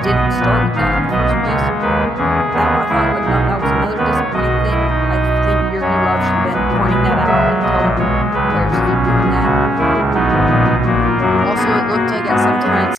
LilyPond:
<<
  \new Staff \with { instrumentName = "Pipe organ" } { \time 3/4 \key b \major \tempo 4 = 84 dis''8 b'8 eis''8 dis''8 cis''8 b'8 | gis'2 ais'8 b'16 cis''16 | dis''2 cis''4 | b'8 b'8 e''8 dis''8 cis''8 b'8 |
fis'8 gis'8 fis'8 e'8 dis'4 | fis'16 eis'16 fis'16 ais'16 gis'8 fis'16 eis'16 fis'8 gis'16 eis'16 | }
  \new Staff \with { instrumentName = "Pipe organ" } { \clef bass \time 3/4 \key b \major << { b4 dis'16 cis'16 b16 ais16 gis4 | cis'8 b8 e'8 dis'8 cis'8 b8 | fis'8 e'16 dis'4~ dis'16 cis'8 b16 ais16 | gis4 fis4 gis4 |
cis'2 b4 | ais2 b4 | } \\ { <b,, b,>8 <ais,, ais,>8 <gis,, gis,>8 <b,, b,>8 <cis, cis>8 <dis, dis>8 | <e, e>8 <dis, dis>8 <cis, cis>8 <b,, b,>8 <cis, cis>8 <dis, dis>8 | <b,, b,>2 <fis, fis>4 | <b,, b,>16 <ais,, ais,>16 <b,, b,>16 <dis, dis>16 <cis, cis>8 <b,, b,>16 <ais,, ais,>16 <b,, b,>8 <cis, cis>16 <gis,, gis,>16 |
<ais,, ais,>16 <b,, b,>16 <ais,, ais,>16 <b,, b,>16 <cis, cis>8 <dis, dis>16 <cis, cis>16 <b,, b,>16 <gis,, gis,>16 <ais,, ais,>16 <b,, b,>16 | <ais,, ais,>8 <fis, fis>8 b8 ais8 <gis, gis>8 <fis, fis>8 | } >> }
>>